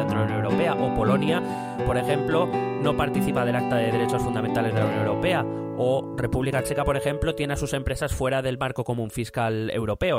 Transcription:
0.00 0.48 E3 medium
0.00 0.44 C#4 soft
0.00 0.44 E4 soft
0.00 0.44 B4 medium
0.08 0.28 G#2 medium
0.29 0.48 A2 medium
0.49 1.77 B2 medium
0.49 1.05 G3 medium
0.49 0.77 B3 medium
0.49 2.30 D4 medium
0.49 1.07 G4 medium
0.78 1.27 B3 soft
1.06 3.12 G3 medium
1.06 1.48 A4 soft
1.28 1.77 B3 soft
1.50 2.07 G4 medium
1.78 2.51 B2 soft
1.78 2.82 B3 medium
2.09 2.51 G4 soft
2.31 4.47 D4 soft
2.53 3.90 B2 medium
2.53 3.13 G4 soft
2.84 3.35 B3 medium
3.14 4.65 G3 soft
3.14 3.58 G4 medium
3.36 3.90 B3 soft
3.59 4.22 G4 medium
3.91 4.71 B2 medium
3.91 4.65 B3 soft
4.24 4.65 G4 soft
4.48 4.65 D4 soft
4.71 8.21 A2 soft
4.76 8.26 E3 medium
4.81 6.52 C#4 soft
4.86 6.58 E4 soft
4.91 6.53 A4 soft
6.53 9.54 A4 medium
6.58 9.60 C#5 medium

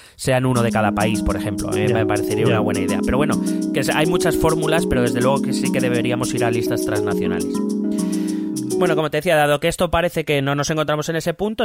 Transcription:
0.56 0.83 G#3 medium
0.56 shaker soft
0.71 shaker soft
0.85 0.98 D#4 medium
1.01 1.13 F#3 medium
1.01 shaker medium
1.14 1.71 D#4 medium
1.14 shaker soft
1.30 shaker soft
1.59 shaker medium
1.72 2.00 F#4 medium
1.72 shaker medium
1.87 shaker soft
2.02 2.29 D#4 medium
2.16 shaker medium
2.30 2.45 G#4 medium
2.30 shaker medium
2.45 2.59 F#3 medium
2.45 shaker soft
2.60 2.68 B3 medium
2.74 2.88 C#4 medium
2.74 shaker medium
2.89 3.16 G#3 medium
2.89 shaker soft
3.03 shaker soft
3.18 3.31 D#4 medium
3.32 3.46 F#3 medium
3.32 shaker medium
3.46 4.04 D#4 medium
3.46 shaker soft
3.62 shaker soft
3.91 shaker medium
4.05 4.32 F#4 medium
4.05 shaker soft
4.20 shaker soft
4.34 4.61 D#4 medium
4.49 shaker medium
4.63 4.77 G#4 medium
4.63 shaker medium
4.78 4.91 F#3 medium
4.78 shaker soft
4.92 5.00 B3 medium
5.07 5.20 C#4 medium
5.07 shaker medium
5.21 5.49 G#3 medium
5.21 shaker soft
5.36 shaker soft
5.50 5.64 D#4 medium
5.65 5.78 F#3 medium
5.65 shaker medium
5.79 6.36 D#4 medium
5.79 shaker medium
5.94 shaker soft
6.24 shaker medium
6.37 6.65 F#4 medium
6.37 shaker medium
6.53 shaker soft
6.67 6.94 D#4 medium
6.82 shaker medium
6.96 7.10 G#4 medium
6.96 shaker medium
7.11 7.24 F#3 medium
7.11 shaker soft
7.25 7.34 A#3 medium
7.40 7.54 C#4 medium
7.40 shaker medium
7.54 7.82 G#3 medium
7.54 shaker soft
7.70 shaker soft
7.84 7.97 D#4 medium
7.99 8.12 F#3 medium
7.99 shaker medium
8.13 8.69 D#4 medium
8.13 shaker medium
8.28 shaker soft
8.57 shaker medium
8.70 8.99 F#4 medium
8.70 shaker medium
8.86 shaker soft

